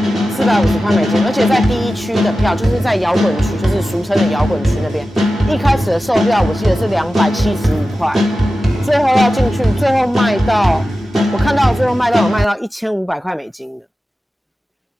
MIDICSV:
0, 0, Header, 1, 2, 480
1, 0, Start_track
1, 0, Tempo, 499584
1, 1578, Time_signature, 4, 2, 24, 8
1, 11956, End_track
2, 0, Start_track
2, 0, Title_t, "Drums"
2, 21, Note_on_c, 9, 38, 58
2, 117, Note_off_c, 9, 38, 0
2, 141, Note_on_c, 9, 38, 74
2, 237, Note_off_c, 9, 38, 0
2, 383, Note_on_c, 9, 38, 77
2, 479, Note_off_c, 9, 38, 0
2, 500, Note_on_c, 9, 38, 71
2, 596, Note_off_c, 9, 38, 0
2, 609, Note_on_c, 9, 36, 106
2, 621, Note_on_c, 9, 38, 86
2, 705, Note_off_c, 9, 36, 0
2, 717, Note_off_c, 9, 38, 0
2, 858, Note_on_c, 9, 38, 91
2, 954, Note_off_c, 9, 38, 0
2, 976, Note_on_c, 9, 38, 80
2, 1072, Note_off_c, 9, 38, 0
2, 1096, Note_on_c, 9, 38, 96
2, 1192, Note_off_c, 9, 38, 0
2, 1338, Note_on_c, 9, 38, 100
2, 1434, Note_off_c, 9, 38, 0
2, 1465, Note_on_c, 9, 38, 89
2, 1561, Note_off_c, 9, 38, 0
2, 1571, Note_on_c, 9, 36, 105
2, 1571, Note_on_c, 9, 46, 64
2, 1667, Note_off_c, 9, 36, 0
2, 1667, Note_off_c, 9, 46, 0
2, 1812, Note_on_c, 9, 46, 47
2, 1908, Note_off_c, 9, 46, 0
2, 2054, Note_on_c, 9, 46, 60
2, 2065, Note_on_c, 9, 38, 94
2, 2150, Note_off_c, 9, 46, 0
2, 2161, Note_off_c, 9, 38, 0
2, 2294, Note_on_c, 9, 36, 75
2, 2295, Note_on_c, 9, 46, 47
2, 2391, Note_off_c, 9, 36, 0
2, 2391, Note_off_c, 9, 46, 0
2, 2535, Note_on_c, 9, 46, 68
2, 2536, Note_on_c, 9, 36, 106
2, 2631, Note_off_c, 9, 46, 0
2, 2632, Note_off_c, 9, 36, 0
2, 2775, Note_on_c, 9, 46, 51
2, 2871, Note_off_c, 9, 46, 0
2, 3017, Note_on_c, 9, 46, 67
2, 3029, Note_on_c, 9, 38, 104
2, 3113, Note_off_c, 9, 46, 0
2, 3125, Note_off_c, 9, 38, 0
2, 3254, Note_on_c, 9, 46, 49
2, 3258, Note_on_c, 9, 36, 80
2, 3350, Note_off_c, 9, 46, 0
2, 3354, Note_off_c, 9, 36, 0
2, 3497, Note_on_c, 9, 46, 60
2, 3500, Note_on_c, 9, 36, 104
2, 3593, Note_off_c, 9, 46, 0
2, 3596, Note_off_c, 9, 36, 0
2, 3740, Note_on_c, 9, 46, 51
2, 3836, Note_off_c, 9, 46, 0
2, 3980, Note_on_c, 9, 46, 66
2, 3991, Note_on_c, 9, 38, 99
2, 4076, Note_off_c, 9, 46, 0
2, 4087, Note_off_c, 9, 38, 0
2, 4223, Note_on_c, 9, 36, 74
2, 4225, Note_on_c, 9, 46, 45
2, 4319, Note_off_c, 9, 36, 0
2, 4321, Note_off_c, 9, 46, 0
2, 4465, Note_on_c, 9, 36, 100
2, 4467, Note_on_c, 9, 46, 64
2, 4561, Note_off_c, 9, 36, 0
2, 4563, Note_off_c, 9, 46, 0
2, 4703, Note_on_c, 9, 46, 48
2, 4799, Note_off_c, 9, 46, 0
2, 4949, Note_on_c, 9, 46, 58
2, 4961, Note_on_c, 9, 38, 101
2, 5045, Note_off_c, 9, 46, 0
2, 5057, Note_off_c, 9, 38, 0
2, 5189, Note_on_c, 9, 36, 80
2, 5195, Note_on_c, 9, 46, 45
2, 5285, Note_off_c, 9, 36, 0
2, 5291, Note_off_c, 9, 46, 0
2, 5428, Note_on_c, 9, 46, 56
2, 5429, Note_on_c, 9, 36, 101
2, 5524, Note_off_c, 9, 46, 0
2, 5525, Note_off_c, 9, 36, 0
2, 5671, Note_on_c, 9, 46, 45
2, 5767, Note_off_c, 9, 46, 0
2, 5904, Note_on_c, 9, 46, 62
2, 5915, Note_on_c, 9, 38, 104
2, 6000, Note_off_c, 9, 46, 0
2, 6012, Note_off_c, 9, 38, 0
2, 6145, Note_on_c, 9, 46, 46
2, 6147, Note_on_c, 9, 36, 74
2, 6241, Note_off_c, 9, 46, 0
2, 6243, Note_off_c, 9, 36, 0
2, 6382, Note_on_c, 9, 46, 66
2, 6386, Note_on_c, 9, 36, 113
2, 6479, Note_off_c, 9, 46, 0
2, 6483, Note_off_c, 9, 36, 0
2, 6619, Note_on_c, 9, 46, 49
2, 6715, Note_off_c, 9, 46, 0
2, 6860, Note_on_c, 9, 46, 67
2, 6871, Note_on_c, 9, 38, 106
2, 6956, Note_off_c, 9, 46, 0
2, 6967, Note_off_c, 9, 38, 0
2, 7096, Note_on_c, 9, 46, 50
2, 7102, Note_on_c, 9, 36, 77
2, 7192, Note_off_c, 9, 46, 0
2, 7198, Note_off_c, 9, 36, 0
2, 7341, Note_on_c, 9, 46, 64
2, 7344, Note_on_c, 9, 36, 103
2, 7437, Note_off_c, 9, 46, 0
2, 7440, Note_off_c, 9, 36, 0
2, 7586, Note_on_c, 9, 46, 48
2, 7682, Note_off_c, 9, 46, 0
2, 7819, Note_on_c, 9, 46, 62
2, 7831, Note_on_c, 9, 38, 100
2, 7915, Note_off_c, 9, 46, 0
2, 7927, Note_off_c, 9, 38, 0
2, 8058, Note_on_c, 9, 46, 46
2, 8063, Note_on_c, 9, 36, 79
2, 8154, Note_off_c, 9, 46, 0
2, 8159, Note_off_c, 9, 36, 0
2, 8301, Note_on_c, 9, 46, 63
2, 8302, Note_on_c, 9, 36, 109
2, 8397, Note_off_c, 9, 46, 0
2, 8398, Note_off_c, 9, 36, 0
2, 8542, Note_on_c, 9, 46, 47
2, 8638, Note_off_c, 9, 46, 0
2, 8781, Note_on_c, 9, 46, 62
2, 8792, Note_on_c, 9, 38, 94
2, 8877, Note_off_c, 9, 46, 0
2, 8888, Note_off_c, 9, 38, 0
2, 9019, Note_on_c, 9, 46, 44
2, 9022, Note_on_c, 9, 36, 82
2, 9115, Note_off_c, 9, 46, 0
2, 9118, Note_off_c, 9, 36, 0
2, 9260, Note_on_c, 9, 46, 56
2, 9262, Note_on_c, 9, 36, 91
2, 9356, Note_off_c, 9, 46, 0
2, 9358, Note_off_c, 9, 36, 0
2, 9503, Note_on_c, 9, 46, 43
2, 9599, Note_off_c, 9, 46, 0
2, 9741, Note_on_c, 9, 46, 58
2, 9753, Note_on_c, 9, 38, 103
2, 9837, Note_off_c, 9, 46, 0
2, 9849, Note_off_c, 9, 38, 0
2, 9984, Note_on_c, 9, 36, 73
2, 9987, Note_on_c, 9, 46, 42
2, 10080, Note_off_c, 9, 36, 0
2, 10083, Note_off_c, 9, 46, 0
2, 10224, Note_on_c, 9, 36, 109
2, 10226, Note_on_c, 9, 46, 66
2, 10320, Note_off_c, 9, 36, 0
2, 10322, Note_off_c, 9, 46, 0
2, 10465, Note_on_c, 9, 46, 47
2, 10561, Note_off_c, 9, 46, 0
2, 10701, Note_on_c, 9, 46, 68
2, 10712, Note_on_c, 9, 38, 100
2, 10797, Note_off_c, 9, 46, 0
2, 10808, Note_off_c, 9, 38, 0
2, 10940, Note_on_c, 9, 46, 52
2, 10942, Note_on_c, 9, 36, 75
2, 11036, Note_off_c, 9, 46, 0
2, 11038, Note_off_c, 9, 36, 0
2, 11176, Note_on_c, 9, 46, 66
2, 11180, Note_on_c, 9, 36, 97
2, 11272, Note_off_c, 9, 46, 0
2, 11276, Note_off_c, 9, 36, 0
2, 11412, Note_on_c, 9, 46, 51
2, 11508, Note_off_c, 9, 46, 0
2, 11657, Note_on_c, 9, 46, 65
2, 11668, Note_on_c, 9, 38, 101
2, 11753, Note_off_c, 9, 46, 0
2, 11764, Note_off_c, 9, 38, 0
2, 11898, Note_on_c, 9, 36, 74
2, 11898, Note_on_c, 9, 46, 47
2, 11956, Note_off_c, 9, 36, 0
2, 11956, Note_off_c, 9, 46, 0
2, 11956, End_track
0, 0, End_of_file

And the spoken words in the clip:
四百五十块美金，而且在第一区的票，就是在摇滚区，就是俗称的摇滚区那边，一开始的售票我记得是两百七十五块，最后要进去，最后卖到我看到最后卖到有卖到一千五百块美金的，